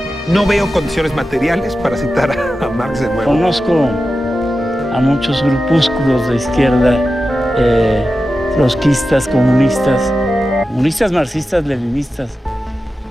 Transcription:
Already playing: violin section D#5
0.06 cello section D#3, viola section A#3 G4
0.31 cello section D#3, viola section A#3 G4
0.57 cello section D#3, viola section A#3 G4
0.83 cello section D#3, viola section A#3 G4
1.09 cello section D#3, viola section A#3 G4
1.34 bassoon A#3, french horn section A#3, clarinet G4, flute section D5, oboe D5
1.85 bassoon G3, flute section A#4, oboe D#5
2.11 oboe D5
2.34 bassoon F3, french horn section A3, clarinet F4, flute section C5, oboe D5
2.60 bassoon A3
2.84 bassoon C4, clarinet D#4, oboe C5
3.10 oboe C5
3.34 bassoon A#3, french horn section A#3, clarinet F4, flute section D5, oboe D5
3.58 bassoon A3
3.84 clarinet D4, oboe F5
4.08 bassoon G3, clarinet D#4
4.32 bassoon F3, clarinet F4
4.58 clarinet A4
4.83 clarinet G4, flute section D5, oboe F5
5.09 clarinet F4
5.31 french horn section C4, bassoon C4, clarinet D#4, flute section D#5, oboe D#5
5.80 bassoon A3, clarinet D#4, flute section C5
6.08 clarinet F4
6.30 bassoon G3, french horn section B3, clarinet G4, flute section D5, oboe D5
6.55 bassoon B3
6.80 bassoon D4, oboe D5
7.06 oboe G5
7.28 french horn section C3, bassoon C4, clarinet A4, flute section D#5, oboe F5
7.53 bassoon A#3
7.80 clarinet G4, oboe D#5
8.03 bassoon A3, oboe D5
8.27 bassoon G3, clarinet F4, flute section D#5
8.77 clarinet D#4, flute section C5, oboe C5
9.26 french horn section G3, bassoon D#4, clarinet G4, flute section A#4, oboe D#5
9.75 bassoon C4, flute section D#5
10.26 bassoon A#3, flute section F5
10.51 bassoon D4

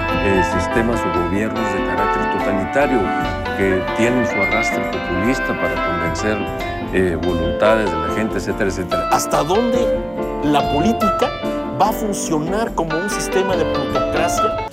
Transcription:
Already playing: upright bass A1, trumpet E4, flute A5
0.08 nylon-string guitar E3 A3 C4 E4, cuban tres C4
0.30 nylon-string guitar A3 C4 E4
0.50 nylon-string guitar E3 A3 C4 E4, trumpet E4, cuban tres E4, flute B5
0.71 upright bass E2, trumpet G4, flute B5
0.92 trumpet E4, cuban tres C5, flute A5, muted nylon-string guitar stroke
1.13 nylon-string guitar A3 C4 E4, cuban tres A4
1.34 upright bass D2, nylon-string guitar E3 A3 C4 E4
1.55 nylon-string guitar A3 C4 E4, cuban tres C4, trumpet F#4, flute A5
1.76 nylon-string guitar D3 A3 C4 F#4
1.96 nylon-string guitar A3 C4 F#4, trumpet F#4, cuban tres A4, flute A5
2.18 nylon-string guitar D3 A3 C4 F#4
2.40 upright bass A1, trumpet C4, cuban tres F#4, flute E5
2.61 trumpet D4, flute F#5, muted nylon-string guitar stroke
2.82 upright bass A1, nylon-string guitar A3 C4 F#4, cuban tres A4
3.02 upright bass G1, nylon-string guitar D3 A3 C4 F#4, trumpet D4, flute F#5
3.24 nylon-string guitar A3 C4 F#4, cuban tres D4
3.45 nylon-string guitar G3 B3 F4, cuban tres B3
3.66 trumpet B3, nylon-string guitar B3 F4, flute D5
3.86 nylon-string guitar G3 B3 F4, cuban tres D4
4.08 upright bass D2
4.28 trumpet D4, cuban tres B4, flute F5, muted nylon-string guitar stroke
4.50 nylon-string guitar B3 F4, cuban tres F4
4.71 upright bass C2, nylon-string guitar G3 B3 F4, trumpet B3, flute D5
4.92 trumpet G3, nylon-string guitar B3 F4, cuban tres C4, flute C5
5.13 nylon-string guitar C3 E3 G3 C4 E4
5.34 nylon-string guitar G3 C4 E4, cuban tres G4
5.55 nylon-string guitar C3 E3 G3 C4 E4
5.76 upright bass G2, cuban tres E4
5.97 muted nylon-string guitar stroke
6.18 upright bass G2, nylon-string guitar G3 C4 E4, cuban tres G4
6.39 upright bass F2, nylon-string guitar C3 E3 G3 C4 E4
6.60 nylon-string guitar G3 C4 E4, cuban tres F4
6.81 nylon-string guitar C3 F3 A3 C4 F4
7.23 cuban tres C5
7.43 upright bass C2, nylon-string guitar F3 A3 C4 F4
7.65 cuban tres B4, muted nylon-string guitar stroke
7.86 cuban tres A4
8.06 upright bass A#1, nylon-string guitar C3 F3 A3 C4 F4
8.28 nylon-string guitar A3 C4 F4
8.48 nylon-string guitar F3 A#3 D4 F4
8.91 cuban tres E5
9.10 upright bass F2, nylon-string guitar A#3 D4 F4
9.32 cuban tres D5, muted nylon-string guitar stroke
9.55 cuban tres C5
9.73 upright bass D2, nylon-string guitar F3 A#3 D4 F4
9.95 nylon-string guitar A#3 D4 F4
10.16 nylon-string guitar D3 A3 D4 F4
10.59 cuban tres F5
10.79 upright bass A1, nylon-string guitar A3 D4 F4
11.01 cuban tres E5, muted nylon-string guitar stroke
11.22 cuban tres D5
11.42 upright bass G1, nylon-string guitar D3 A3 D4 F4
11.63 nylon-string guitar A3 D4 F4
11.84 nylon-string guitar B2 D3 G3 B3 G4
12.46 upright bass D2, nylon-string guitar D3 G3 B3 G4
12.68 muted nylon-string guitar stroke
12.90 cuban tres D4
13.10 upright bass D2, nylon-string guitar B2 D3 G3 B3 G4, cuban tres G4
13.31 nylon-string guitar G3 B3 G4, cuban tres B4
13.51 nylon-string guitar D3 A3 D4 F4, cuban tres C5
13.74 cuban tres D5
13.95 cuban tres E5
14.14 upright bass A1, nylon-string guitar A3 D4 F4, cuban tres F5
14.35 cuban tres E5, muted nylon-string guitar stroke
14.58 cuban tres A4

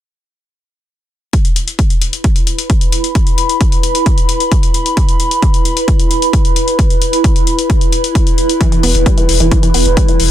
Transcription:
1.33 ambient pad E4, kick, closed hi-hat
1.45 closed hi-hat
1.55 ambient pad B4, closed hi-hat
1.68 closed hi-hat
1.76 ambient pad B5, kick, closed hi-hat
1.90 closed hi-hat
2.01 closed hi-hat
2.13 closed hi-hat
2.24 kick, closed hi-hat
2.36 closed hi-hat
2.47 closed hi-hat
2.58 closed hi-hat
2.70 kick, closed hi-hat
2.81 closed hi-hat
2.92 closed hi-hat
3.04 closed hi-hat
3.15 kick, closed hi-hat
3.27 closed hi-hat
3.38 closed hi-hat
3.49 closed hi-hat
3.61 kick, closed hi-hat
3.72 closed hi-hat
3.83 closed hi-hat
3.95 closed hi-hat
4.06 kick, closed hi-hat
4.18 closed hi-hat
4.29 closed hi-hat
4.40 closed hi-hat
4.52 kick, closed hi-hat
4.63 closed hi-hat
4.74 closed hi-hat
4.86 closed hi-hat
4.97 kick, closed hi-hat
5.09 closed hi-hat
5.20 closed hi-hat
5.31 closed hi-hat
5.42 kick, closed hi-hat
5.54 closed hi-hat
5.65 closed hi-hat
5.77 closed hi-hat
5.88 kick, closed hi-hat
5.99 closed hi-hat
6.11 closed hi-hat
6.22 closed hi-hat
6.33 kick, closed hi-hat
6.45 closed hi-hat
6.56 closed hi-hat
6.68 closed hi-hat
6.79 kick, closed hi-hat
6.90 closed hi-hat
7.02 closed hi-hat
7.13 closed hi-hat
7.24 kick, closed hi-hat
7.36 closed hi-hat
7.47 closed hi-hat
7.59 closed hi-hat
7.70 kick, closed hi-hat
7.81 closed hi-hat
7.92 closed hi-hat
8.04 closed hi-hat
8.15 kick, closed hi-hat
8.27 closed hi-hat
8.38 closed hi-hat
8.49 closed hi-hat
8.61 synth arpeggio sound E3, kick, closed hi-hat
8.72 synth arpeggio sound E3, closed hi-hat
8.83 sub bass E1, synth arpeggio sound B3, open hi-hat
8.95 sub bass E1, closed hi-hat
9.06 synth arpeggio sound G3, kick, closed hi-hat
9.18 synth arpeggio sound E3, closed hi-hat
9.29 sub bass E1, open hi-hat
9.40 sub bass E1, synth arpeggio sound E3, closed hi-hat
9.51 synth arpeggio sound E3, kick, closed hi-hat
9.63 synth arpeggio sound E3, closed hi-hat
9.74 sub bass E1, synth arpeggio sound B3, open hi-hat
9.85 sub bass E1, ambient pad A5, closed hi-hat
9.97 synth arpeggio sound G3, kick, closed hi-hat
10.08 synth arpeggio sound E3, closed hi-hat
10.20 sub bass E1, open hi-hat

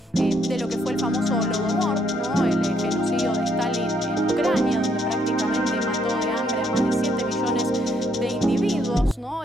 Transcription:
0.14 fm electric piano F3 G#3 C4, analog synth pad G#3 D#4 F5 G5, shaker
0.18 fm electric piano D#4 G4
0.31 shaker
0.44 shaker
0.59 shaker
0.71 shaker
0.86 shaker
0.99 shaker
1.14 shaker
1.26 shaker
1.42 shaker
1.54 shaker
1.69 shaker
1.81 shaker
1.96 shaker
2.09 shaker
2.24 shaker
2.34 fm electric piano F3 G#3 C4, shaker
2.38 fm electric piano D#4 F4
2.51 shaker
2.64 shaker
2.79 shaker
2.91 shaker
3.06 shaker
3.19 shaker
3.34 shaker
3.46 shaker
3.62 shaker
3.74 shaker
3.89 shaker
4.02 shaker
4.17 fm electric piano D#4 G#4, shaker
4.29 fm electric piano F4 A#4, shaker
4.44 fm electric piano G4 C5, shaker
4.54 fm electric piano G3 A#3 C4, analog synth pad A#4 C5, shaker
4.59 fm electric piano D#4 G4
4.72 shaker
4.84 shaker
4.99 shaker
5.11 shaker
5.26 shaker
5.39 shaker
5.54 shaker
5.66 shaker
5.82 shaker
5.94 shaker
6.09 shaker
6.22 shaker
6.37 shaker
6.49 shaker
6.64 shaker
6.74 fm electric piano G3 A#3 C4, shaker
6.79 fm electric piano D#4 G4
6.92 shaker
7.04 shaker
7.19 shaker
7.31 shaker
7.47 shaker
7.59 shaker
7.74 shaker
7.87 shaker
8.02 shaker
8.14 shaker
8.29 shaker
8.41 fm electric piano F#3 A3 C#4 E4 G#4, analog synth pad A3 E4 F#5 G#5, shaker
8.57 shaker
8.69 shaker
8.84 shaker
8.95 sub bass F1, fm electric piano F3 G#3 C4, analog synth pad G#3 D#4 F5 G5, low conga, shaker
8.99 fm electric piano D#4 F#4
9.07 fm electric piano G4

